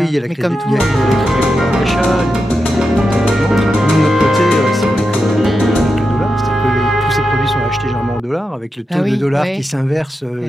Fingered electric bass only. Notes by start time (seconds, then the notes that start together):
0.80 G#1
1.27 F1
1.73 A#1
2.50 D#2
2.97 G#1
3.74 G#2
4.21 G#2
4.98 G#2
5.45 G#2
5.76 G#1